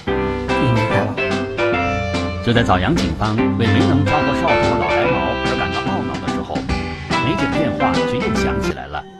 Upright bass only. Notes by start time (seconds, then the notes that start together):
0.07 C2
0.90 G1
1.72 F2
2.55 C2
3.38 G2
4.21 D2
5.04 C2
5.86 G1
6.69 E2
7.10 B1
7.52 D2
7.93 C#2
8.35 C2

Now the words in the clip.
已经离开了。就在枣阳警方为没能抓获少主和老白毛而感到懊恼的时候，梅姐的电话却又响起来了。